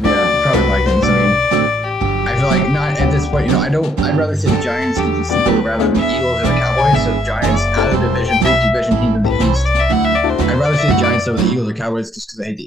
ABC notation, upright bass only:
X:1
M:4/4
L:1/8
Q:"Swing" 1/4=122
K:G
V:1 name="Upright bass" clef=bass
D,,2 C,,2 B,,,2 A,,,2 | G,,,4 D,,4 | G,,2 F,,2 E,,2 D,,2 | E,,2 B,,,2 ^G,,,2 F,,,2 |
E,,,2 B,,, z A,,,2 C,,2 | D,,2 E,,2 F,,2 A,,2 |]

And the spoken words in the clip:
Yeah, probably Vikings. I mean, I feel like not at this point. You know, I don't. I'd rather see the Giants get the Super Bowl rather than the Eagles or the Cowboys. So the Giants out of Division Three, division teams in the East. I'd rather see the Giants over the Eagles or Cowboys just because I hate the